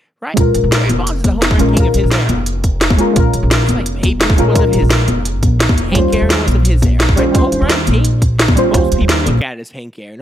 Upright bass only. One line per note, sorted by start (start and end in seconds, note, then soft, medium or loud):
0.37 0.53 A#1 medium
0.54 0.63 A#1 medium
0.64 0.88 A#1 medium
0.90 1.58 F1 medium
1.59 1.93 A#1 medium
1.94 2.02 A#1 medium
2.03 2.28 A#1 medium
2.29 2.98 F1 medium
3.16 3.32 A#1 medium
3.34 3.42 A#1 medium
3.43 3.67 A#1 medium
3.69 4.37 F1 medium
4.38 4.72 A#1 medium
4.73 4.81 A#1 medium
4.82 5.07 A#1 medium
5.08 5.43 F1 medium
5.43 5.77 A#1 medium
5.77 5.93 F1 medium
5.95 6.11 D#2 medium
6.12 6.21 D#2 medium
6.22 6.46 D#2 medium
6.47 7.16 A#1 medium
7.17 7.51 D#2 medium
7.52 7.60 D#2 medium
7.61 7.86 D#2 medium
7.87 8.56 A#1 medium
8.74 8.90 D#2 medium
8.92 9.00 D#2 medium
9.01 9.25 D#2 medium
9.27 9.42 A#1 medium